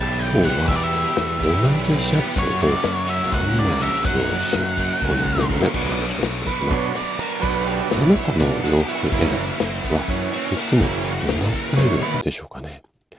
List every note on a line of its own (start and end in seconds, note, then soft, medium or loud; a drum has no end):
0.00 0.51 B1 medium
0.00 0.42 E2 medium
0.00 0.43 B2 medium
0.00 0.43 E3 medium
0.00 0.44 G3 medium
0.00 0.43 B3 medium
0.00 2.32 E4 medium
0.00 0.42 G4 medium
0.00 2.32 G4 medium
0.00 2.33 B4 medium
0.00 0.21 A5 loud
0.20 0.42 G5 loud
0.20 closed hi-hat medium
0.43 0.66 E2 medium
0.43 0.67 B2 medium
0.43 0.67 E3 medium
0.43 0.68 G3 medium
0.43 0.68 B3 medium
0.43 0.68 G4 medium
0.43 0.67 F#5 medium
0.43 closed hi-hat medium
0.67 1.39 E2 medium
0.67 1.05 E2 loud
0.67 1.39 B2 medium
0.67 1.40 E3 loud
0.67 1.40 G3 medium
0.67 1.40 B3 medium
0.67 1.41 G4 loud
0.67 0.75 E5 medium
0.67 kick loud
0.67 closed hi-hat medium
0.75 0.82 D5 medium
0.83 1.61 E5 loud
0.93 snare soft
0.93 closed hi-hat medium
1.17 1.53 E2 loud
1.17 snare loud
1.17 closed hi-hat medium
1.40 2.11 E2 medium
1.40 2.11 B2 medium
1.40 2.12 E3 medium
1.40 2.12 G3 medium
1.40 2.11 B3 medium
1.40 2.10 G4 medium
1.40 kick medium
1.40 closed hi-hat medium
1.64 2.19 B1 medium
1.64 closed hi-hat medium
1.89 snare soft
1.89 closed hi-hat medium
2.11 2.35 B2 medium
2.11 2.36 E3 medium
2.11 2.36 G3 medium
2.11 2.35 B3 medium
2.11 2.35 G4 medium
2.11 closed hi-hat medium
2.15 2.34 E2 medium
2.34 3.10 F#2 loud
2.34 2.73 F#2 loud
2.34 3.07 C#3 loud
2.34 5.71 C#3 medium
2.34 3.09 F#3 loud
2.34 3.08 A#3 medium
2.34 3.07 C#4 medium
2.34 5.70 F#4 medium
2.34 3.06 F#4 loud
2.34 5.71 A#4 medium
2.34 kick loud
2.34 closed hi-hat loud
2.39 2.62 C#5 medium
2.60 2.95 D5 medium
2.60 closed hi-hat medium
2.84 3.21 F#2 loud
2.84 snare loud
2.84 closed hi-hat medium
2.95 3.06 C#5 medium
3.06 3.78 F#2 medium
3.06 3.79 C#3 medium
3.06 3.81 F#3 medium
3.06 3.79 A#3 medium
3.06 3.79 C#4 medium
3.06 3.83 F#4 medium
3.06 3.32 E5 loud
3.06 closed hi-hat medium
3.32 3.88 C#2 medium
3.32 3.58 F#5 loud
3.32 kick loud
3.32 closed hi-hat loud
3.56 3.83 D5 medium
3.56 closed hi-hat medium
3.80 4.02 F#2 medium
3.80 4.04 C#3 medium
3.80 4.05 F#3 medium
3.80 4.04 A#3 medium
3.80 4.05 C#4 medium
3.80 4.07 F#4 medium
3.80 4.05 E5 medium
3.80 closed hi-hat medium
4.03 4.74 F#2 medium
4.03 4.42 F#2 loud
4.03 4.76 C#3 loud
4.03 4.76 F#3 loud
4.03 4.77 A#3 medium
4.03 4.77 C#4 loud
4.03 5.46 F#5 loud
4.03 kick loud
4.03 closed hi-hat loud
4.08 4.77 F#4 loud
4.29 snare soft
4.29 closed hi-hat medium
4.53 4.91 F#2 loud
4.53 snare medium
4.53 closed hi-hat medium
4.76 5.48 F#2 medium
4.76 5.48 C#3 medium
4.76 5.48 F#3 medium
4.76 5.49 A#3 medium
4.76 5.49 C#4 medium
4.76 5.48 F#4 medium
4.76 kick medium
4.76 closed hi-hat medium
5.02 5.57 C#2 loud
5.02 kick medium
5.26 kick medium
5.38 snare medium
5.50 5.74 F#2 medium
5.50 5.73 C#3 medium
5.50 5.74 F#3 medium
5.50 5.73 A#3 medium
5.50 5.73 C#4 medium
5.50 5.72 F#4 medium
5.50 kick medium
5.62 snare medium
5.74 6.11 B1 medium
5.74 6.21 B2 medium
5.74 6.06 F#3 medium
5.74 6.22 F#3 medium
5.74 6.06 B3 medium
5.74 6.00 B3 medium
5.74 6.06 D4 medium
5.74 5.99 D4 loud
5.74 5.97 F#4 medium
5.74 kick loud
5.74 crash loud
5.98 6.23 B3 medium
5.98 6.24 D4 medium
5.98 6.25 F#4 medium
5.98 snare soft
5.98 closed hi-hat medium
6.22 6.41 B1 medium
6.22 6.70 B2 medium
6.22 7.18 F#3 medium
6.22 6.48 B3 medium
6.22 6.46 D4 loud
6.22 6.45 F#4 loud
6.22 snare loud
6.22 closed hi-hat medium
6.46 6.96 B3 medium
6.46 6.95 D4 medium
6.46 6.94 F#4 medium
6.46 6.71 B4 medium
6.46 kick medium
6.46 snare soft
6.46 closed hi-hat medium
6.70 6.89 B2 medium
6.70 6.92 F#3 soft
6.70 6.92 B3 soft
6.70 6.93 D4 medium
6.70 6.96 C#5 loud
6.70 kick loud
6.70 closed hi-hat medium
6.94 7.19 B3 medium
6.94 7.20 D4 medium
6.94 7.22 F#4 medium
6.94 7.20 D5 loud
6.94 snare soft
6.94 closed hi-hat medium
7.19 7.43 F#3 medium
7.19 7.44 B3 medium
7.19 7.44 D4 medium
7.19 7.46 F#4 medium
7.19 7.42 A#4 medium
7.19 closed hi-hat medium
7.40 7.80 B1 loud
7.40 7.90 B2 medium
7.40 8.10 F#3 medium
7.40 8.11 B3 soft
7.40 8.11 D4 medium
7.40 7.67 B4 medium
7.40 kick loud
7.40 closed hi-hat loud
7.44 7.92 F#3 loud
7.44 7.69 B3 medium
7.44 7.67 D4 loud
7.44 7.66 F#4 loud
7.67 7.91 B3 medium
7.67 7.93 D4 medium
7.67 7.94 F#4 medium
7.67 7.89 G4 loud
7.67 closed hi-hat medium
7.91 8.11 B1 medium
7.91 8.40 B2 medium
7.91 8.87 F#3 loud
7.91 8.18 B3 loud
7.91 8.16 D4 loud
7.91 8.37 E4 medium
7.91 8.15 F#4 medium
7.91 snare loud
7.91 closed hi-hat medium
8.15 8.66 B3 medium
8.15 8.64 D4 medium
8.15 8.63 F#4 medium
8.15 kick medium
8.15 closed hi-hat medium
8.39 8.59 B2 medium
8.39 8.62 D4 medium
8.39 closed hi-hat loud
8.63 8.88 B3 medium
8.63 8.89 D4 medium
8.63 8.91 F#4 medium
8.63 8.75 F#4 medium
8.63 snare soft
8.63 closed hi-hat medium
8.88 9.13 F#3 medium
8.88 9.11 B3 medium
8.88 9.12 D4 medium
8.88 10.13 E4 medium
8.88 9.14 F#4 medium
8.88 closed hi-hat medium
9.11 9.49 F#1 loud
9.11 9.60 F#2 medium
9.11 9.60 C#3 loud
9.11 9.38 E3 medium
9.11 9.45 E3 medium
9.11 9.38 A#3 medium
9.11 9.45 A#3 medium
9.11 9.45 C#4 medium
9.11 9.36 E4 loud
9.11 9.35 F#4 loud
9.11 kick loud
9.11 closed hi-hat medium
9.35 9.61 E3 medium
9.35 9.62 A#3 medium
9.35 9.62 E4 medium
9.35 9.63 F#4 medium
9.35 closed hi-hat soft
9.60 9.79 F#1 medium
9.60 10.09 F#2 medium
9.60 10.09 C#3 loud
9.60 9.87 E3 loud
9.60 9.86 A#3 medium
9.60 9.85 E4 loud
9.60 9.84 F#4 loud
9.60 snare loud
9.60 closed hi-hat medium
9.84 10.35 E3 medium
9.84 10.34 A#3 medium
9.84 10.33 E4 medium
9.84 10.32 F#4 medium
9.84 kick medium
9.84 closed hi-hat medium
10.08 10.27 F#2 medium
10.08 10.54 C#4 medium
10.08 kick loud
10.08 closed hi-hat medium
10.32 10.56 A#3 medium
10.32 10.58 E4 medium
10.32 10.59 F#4 medium
10.32 closed hi-hat medium
10.36 10.55 E3 medium
10.56 10.81 E3 medium
10.56 10.81 A#3 medium
10.56 10.82 E4 medium
10.56 10.84 F#4 medium
10.56 snare soft
10.56 closed hi-hat medium
10.81 11.18 F#1 loud
10.81 11.27 F#2 medium
10.81 11.28 C#3 loud
10.81 11.14 E3 medium
10.81 11.06 E3 medium
10.81 11.14 A#3 soft
10.81 11.06 A#3 loud
10.81 11.15 C#4 medium
10.81 11.04 E4 loud
10.81 11.04 F#4 loud
10.81 kick loud
10.81 closed hi-hat loud
11.04 11.29 E3 medium
11.04 11.29 A#3 medium
11.04 11.30 E4 medium
11.04 11.31 F#4 medium
11.04 closed hi-hat medium
11.28 11.48 F#1 medium
11.28 11.77 F#2 medium
11.28 11.78 C#3 medium
11.28 11.56 E3 medium
11.28 11.55 A#3 loud
11.28 11.54 E4 medium
11.28 11.53 F#4 loud
11.28 snare loud
11.28 closed hi-hat medium
11.53 12.03 A#3 medium
11.53 12.01 E4 medium
11.53 12.01 F#4 medium
11.53 kick medium
11.53 closed hi-hat medium
11.57 12.04 E3 medium
11.76 11.96 F#2 medium
11.76 12.00 C#5 loud
11.76 snare medium
12.02 12.21 E3 medium
12.02 12.21 A#3 medium
12.02 12.21 E4 medium
12.02 12.21 F#4 medium
12.02 12.21 B4 medium
12.02 high tom medium
12.14 mid tom medium